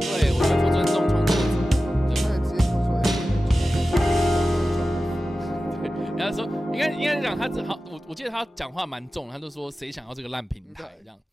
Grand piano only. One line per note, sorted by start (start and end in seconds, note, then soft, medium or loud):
0.00 0.37 G3 medium
0.00 0.38 G4 medium
0.00 0.42 A#4 medium
0.00 0.39 D5 medium
0.00 0.39 F5 medium
0.40 3.92 F3 medium
0.40 3.92 D#4 medium
0.40 3.93 G4 medium
0.40 3.93 G#4 medium
0.40 0.50 E5 medium
0.50 3.97 F5 medium
3.93 7.69 F3 medium
3.93 7.71 D#4 medium
3.93 7.73 G4 medium
3.99 7.75 G#4 medium
3.99 7.77 F5 medium